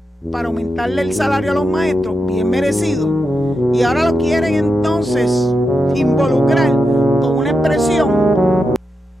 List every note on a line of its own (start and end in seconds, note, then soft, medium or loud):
0.23 0.80 E2 medium
0.84 1.14 F#2 medium
1.15 1.44 G#2 medium
1.44 2.04 F#2 medium
2.05 2.65 F#2 medium
2.66 2.95 G#2 medium
2.95 3.28 D#3 medium
3.26 3.55 C#3 medium
3.56 3.85 B2 medium
3.86 4.47 E2 medium
4.46 5.06 G#2 medium
5.06 5.62 B2 medium
5.06 5.65 B2 medium
5.66 6.29 F#2 medium
5.66 5.96 C#3 medium
5.97 6.26 D#3 medium
6.27 6.56 A#2 medium
6.27 6.85 C#3 medium
6.57 7.18 A#2 medium
6.86 7.45 C#3 medium
7.46 8.62 D#2 medium
7.46 7.75 D#3 medium
7.76 8.04 A#3 medium
8.05 8.35 G#3 medium
8.35 8.64 F#3 medium
8.65 8.76 D#2 medium
8.65 8.76 B2 medium